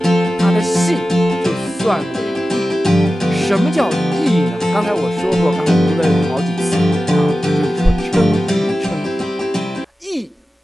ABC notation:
X:1
M:4/4
L:1/8
Q:"Swing" 1/4=170
K:C
V:1 name="Steel-string acoustic guitar"
[F,CFA] [CFA] [F,CFA] [CFA] [F,CFA] [CFA] [F,CFA] [CFA] | [C,G,CEG] [CEG] [C,G,CEG] [CEG] [G,CEG] [CEG] [C,G,CEG] [CEG] | [G,,D,F,B,FG] [F,B,FG] [G,,D,F,B,FG] [F,B,FG] [F,B,FG] [F,B,FG] [G,,D,F,B,FG] [F,B,FG] | [F,CFA] [CFA] [F,CFA] [CFA] [F,CFA] [CFA] [F,CFA] [CFA] |
[G,,D,F,B,FG] [F,B,FG] [G,,D,F,B,FG] [F,B,FG] [F,B,FG] [F,B,FG] [G,,D,F,B,FG] [F,B,FG] | [G,,D,F,B,FG] [F,B,FG] [G,,D,F,B,FG] [F,B,FG] [F,B,FG] [F,B,FG] [G,,D,F,B,FG] [F,B,FG] | [C,G,CEG] [CEG] [C,G,CEG] [CEG] [G,CEG] [CEG] [C,G,CEG] [CEG] |]